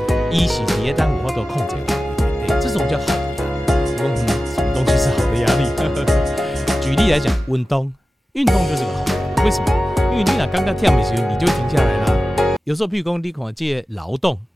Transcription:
Already playing: G#2 B2 D#3 G#3 B3 F#4 G#4 D#5
0.08 G#1 B3 F#4 G#4 B4 D#5, kick, closed hi-hat
0.31 G#4
0.38 G#1 B3 F#4 G#4 D#5, kick, closed hi-hat
0.50 A#4
0.68 G#1 B3 F#4 G#4 A#4, snare, closed hi-hat
0.98 C#2 G#2 C#3 C#4 F#4 G#4 F5, kick, closed hi-hat
1.29 F4, closed hi-hat
1.49 F4
1.58 C#4 F4 G#4 F5, closed hi-hat
1.69 F#4
1.74 C#2
1.88 C#2 C#4 F4 G#4 F5, snare, closed hi-hat
2.18 C#2 C#4 F4 G#4 A#4, kick, closed hi-hat
2.48 C#2 C#4 F4 G#4 F5, kick, closed hi-hat
2.78 C#2 C#4 F4 G#4 F5, closed hi-hat
3.08 C#2 C#4 F4 G#4 F5, snare, closed hi-hat
3.38 C#2 G#2 C#4 F4 G#4 B4, closed hi-hat
3.68 C#2 C#4 F4 G#4 F5, kick, closed hi-hat, shaker
3.86 shaker
3.98 C#4 F4 G#4 A#4, closed hi-hat
4.15 C#2, shaker
4.28 C#2 C#4 F4 G#4 F5, snare, closed hi-hat, shaker
4.46 shaker
4.58 C#2 C#4 F4 G#4 F5, kick, closed hi-hat
4.75 shaker
4.87 C#2 C#4 F4 G#4 D#5, kick, closed hi-hat, shaker
5.05 shaker
5.18 C#2 C#4 F4 G#4 B4, kick, closed hi-hat, shaker
5.36 shaker
5.47 C#2 C#4 F4 G#4 F5, snare, closed hi-hat, shaker
5.64 shaker
5.77 C#2 G#2 C#4 F4 G#4 F5, closed hi-hat
5.95 shaker
6.07 C#2 C#4 F4 G#4 D#5, kick, closed hi-hat, shaker
6.26 shaker
6.38 C#4 F4 G#4 F5, closed hi-hat
6.54 C#2, shaker
6.67 C#2 C#4 F4 G#4 F5, snare, closed hi-hat, shaker
6.85 shaker
6.97 C#2 C#4 F4 G#4 F5, kick, closed hi-hat, shaker
7.14 shaker
7.27 kick, snare
8.47 F#1 A#2 C#3 G#3 C#4 F#4 G#4 A#4 F#5, kick, closed hi-hat, crash
8.77 C#4 F#4 G#4 A#4 F#5, closed hi-hat
8.94 F#1
9.07 F#1 C#4 F#4 G#4 A#4 D#5, snare, closed hi-hat
9.37 F#1 C#4 F#4 G#4 A#4 F#5 A#5, kick, closed hi-hat
9.67 F#1 C#4 F#4 G#4 A#4 F#5 A#5, kick, closed hi-hat
9.97 F#1 C#4 F#4 G#4 A#4 F#5, kick, closed hi-hat
10.27 F#1 C#4 F#4 G#4 A#4 F#5 G#5, snare, closed hi-hat
10.57 F#1 C#4 F#4 G#4 A#4 F#5, closed hi-hat
10.87 F#1 C#3 F3 C#4 F#4 G#4 A#4 F#5 G#5, kick, closed hi-hat
11.16 C#4 F#4 G#4 A#4 F#5, closed hi-hat
11.33 F#1
11.46 F#1 C#4 F#4 G#4 A#4 G#5, snare, closed hi-hat
11.77 F#1 C#4 F#4 G#4 A#4 C#5, kick, closed hi-hat
12.07 F#1 C#4 F#4 G#4 A#4 F#5, kick, closed hi-hat
12.37 F#1 C#4 F#4 G#4 A#4 G#5, closed hi-hat

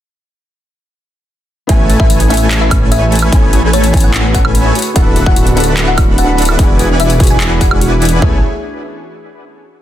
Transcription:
1.67 A1 A3 B3 C#4 E4 G#4 A4 B4 C#5 E5 G#5, kick, closed hi-hat
1.71 G#5
1.89 A4, closed hi-hat
2.00 A1 A3 A4 B4 C#5 E5 G#5, kick
2.10 closed hi-hat
2.20 G#4, closed hi-hat
2.28 B3 C#4 E4 E5, closed hi-hat
2.32 G#5, closed hi-hat
2.37 closed hi-hat
2.51 A4, clap, closed hi-hat
2.61 B4 E5
2.71 kick, closed hi-hat, high woodblock
2.81 G#4
2.91 G#4 E5, closed hi-hat
3.12 A4, closed hi-hat
3.15 closed hi-hat
3.19 B4, closed hi-hat, high woodblock
3.30 A1 A3 B3 C#4 E4 A4 B4 C#5 G#5, kick, closed hi-hat
3.34 G#5
3.43 G#4
3.53 G#4, closed hi-hat
3.63 A1 A3 A4 B4 C#5 G#5
3.73 A4 C#5, closed hi-hat
3.83 B4, closed hi-hat
3.92 B3 C#4 E4, kick, closed hi-hat
3.96 G#5, closed hi-hat
4.00 G#4 F#5, closed hi-hat
4.14 G#4, clap, closed hi-hat
4.34 A4 F#5, kick, closed hi-hat
4.45 B4, high woodblock
4.55 closed hi-hat
4.65 G#4
4.75 D3 B3 E4 F#4, closed hi-hat
4.79 closed hi-hat
4.82 closed hi-hat
4.94 D1 B3 D4 E4 F#4 A4 B4 E5 F#5, kick, closed hi-hat
5.06 B4
5.16 closed hi-hat
5.26 D1 D4 F#4 A4 B4 E5 F#5, kick
5.36 F#4, closed hi-hat
5.47 closed hi-hat
5.55 B3 E4 F#4 A4 F#5, closed hi-hat
5.60 closed hi-hat
5.64 B4, closed hi-hat
5.77 clap, closed hi-hat
5.88 F#4 F#5
5.98 kick, closed hi-hat, high woodblock
6.18 A4 F#5, closed hi-hat
6.28 B4
6.38 closed hi-hat
6.42 closed hi-hat
6.45 F#4, closed hi-hat, high woodblock
6.57 E1 E3 B3 D4 E4 F#4 G#4 B4 D5 F#5 G#5, kick, closed hi-hat
6.61 G#4
6.79 G#4, closed hi-hat
6.90 E1 E4 B4 D5 F#5 G#5
7.00 E5, closed hi-hat
7.10 F#4, closed hi-hat
7.18 B3 D4 F#4, kick, closed hi-hat
7.22 G#4, closed hi-hat
7.27 G#5, closed hi-hat
7.40 G#4, clap, closed hi-hat
7.51 B4
7.61 F#5, kick, closed hi-hat
7.71 F#4, high woodblock
7.81 F#4, closed hi-hat
8.02 G#4, closed hi-hat
8.05 closed hi-hat
8.09 B4, closed hi-hat
8.19 A1 A3 B3 C#4 E4 G#4 A4 B4 C#5 E5 G#5, kick, floor tom
8.25 G#4

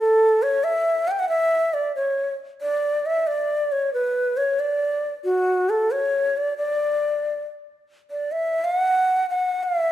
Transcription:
0.00 A4
0.43 C#5
0.64 E5
1.08 F#5 G5
1.19 F#5
1.29 E5
1.74 D5
1.96 C#5
2.61 D5
3.06 E5
3.27 D5
3.72 C#5
3.94 B4
4.37 C#5
4.60 D5
5.24 F#4
5.70 A4
5.91 C#5
6.37 D5
6.57 D5
8.11 D5
8.32 E5
8.65 F5
8.76 F#5
9.30 F#5
9.63 E5

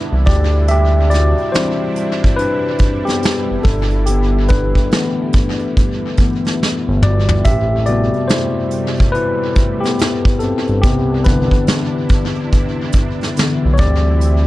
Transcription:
Already playing: E3 B3 D4 E4
0.12 C2
0.25 D2 C3 G3 G4 D5, kick, open hi-hat
0.68 G4 E5, closed hi-hat
1.10 F#4 D5, snare, closed hi-hat
1.38 closed hi-hat
1.52 E3 G3 C4 E4 C5, snare, closed hi-hat
1.96 closed hi-hat
2.24 kick
2.36 D4 B4, closed hi-hat
2.79 kick, closed hi-hat
3.05 B3 G4, snare, closed hi-hat
3.23 snare, closed hi-hat
3.51 G1
3.63 G1 D3 A4, kick, open hi-hat
3.67 D4
3.90 closed hi-hat
4.06 B3 G4, closed hi-hat
4.48 D4 B4, kick, closed hi-hat
4.75 kick
4.91 E3 A3 B3, snare, closed hi-hat
5.33 kick, closed hi-hat
5.59 closed hi-hat
5.77 kick, closed hi-hat
6.17 E3 A3 B3, kick, closed hi-hat
6.45 snare, closed hi-hat
6.63 snare
6.88 G1
7.03 G1 F#4 D5, mid tom
7.29 floor tom
7.44 A1 C3 G3 A3 G4 E5, kick, closed hi-hat
7.86 C3 G3 B3 F#4 D5, closed hi-hat
8.13 closed hi-hat
8.28 E4 C5, snare, closed hi-hat
8.71 closed hi-hat
8.97 kick, closed hi-hat
9.12 E4 B4, closed hi-hat
9.55 kick, closed hi-hat
9.80 G4, closed hi-hat
9.85 B3, snare
9.99 snare, closed hi-hat
10.25 kick
10.39 G1 C4 A4, closed hi-hat
10.67 G1, closed hi-hat
10.82 C2 C3 B3 D4 E4 G4, kick, closed hi-hat
11.24 D3 E3 B3 D4 B4, kick, snare, closed hi-hat
11.51 kick, closed hi-hat
11.67 snare, closed hi-hat
12.09 kick, closed hi-hat
12.35 closed hi-hat
12.52 kick, closed hi-hat
12.92 kick, closed hi-hat
13.21 snare, closed hi-hat
13.37 D3 E3 B3, snare, closed hi-hat
13.65 B1
13.74 C#5, closed hi-hat
13.78 D2 D3 E3 G3 C4 E4 G4 D5, kick
14.21 closed hi-hat

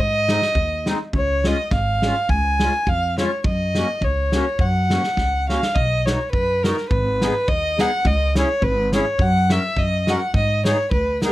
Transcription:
Already playing: G#2
0.00 D#5
0.29 G#3 C4 D#4, snare
0.42 snare
0.55 D#2, kick
0.86 G#3 C4 D#4, snare
1.13 C#2 C#5, kick
1.44 G#3 C#4 F4 D#5, snare
1.71 G#1 F5, kick, snare
2.02 G#3 C#4 F4, snare
2.29 C#2 G#5, kick
2.60 G#3 C#4 F4, snare
2.87 F2 F5, kick
3.18 G#3 C#4 F4 C#5, snare
3.44 F#2 D#5, kick
3.75 A#3 C#4 F#4, snare
4.01 C#2 C#5, kick
4.32 A#3 C#4 F#4, snare
4.59 F#2 F#5, kick
4.90 A#3 C#4 F#4, snare
5.04 snare
5.17 C#2, kick, snare
5.48 A#3 C#4 F#4 F5, snare
5.63 snare
5.75 B1 D#5, kick
6.06 B3 D#4 F#4 C#5, snare, hi-hat pedal
6.31 F#2 B4, kick
6.63 B3 D#4 F#4 A#4, snare, hi-hat pedal
6.78 snare
6.89 G#1 B4, kick
7.21 B3 D#4 G#4, snare, hi-hat pedal
7.48 D#2 D#5, kick
7.79 B3 D#4 G#4 F#5, snare, hi-hat pedal
8.05 C#2 D#5, kick
8.35 C#4 E4 G#4 C#5, snare, hi-hat pedal
8.62 G#1 B4, kick
8.92 C#4 E4 G#4 C#5, snare, hi-hat pedal
9.19 F#2 F#5, kick
9.50 C#4 F#4 A#4 E5, snare, hi-hat pedal
9.76 F#2 D#5, kick
10.07 C#4 F#4 A#4 F#5, snare, hi-hat pedal
10.34 G#2 D#5, kick
10.65 B3 D#4 G#4 C#5, snare, hi-hat pedal
10.91 D2 B4, kick
11.22 B3 D#4 G#4 A#4, snare, hi-hat pedal

